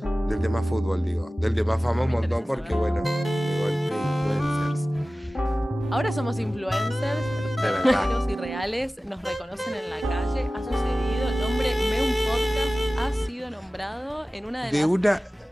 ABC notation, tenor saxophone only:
X:1
M:4/4
L:1/16
Q:"Swing 16ths" 1/4=90
K:D
V:1 name="Tenor saxophone"
z16 | z2 =c A4 =C3 D2 z4 | z8 e ^B4 e2 d- | d z6 =c z c A2 =F2 z2 |
A16 |]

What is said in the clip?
Del tema fútbol, digo. Del tema fama un montón porque, bueno, de golpe, influencers. Ahora somos influencers verdad. verdaderos y reales, nos reconocen en la calle, ha sucedido, el nombre Meun Podcast ha sido nombrado en una de, De las una.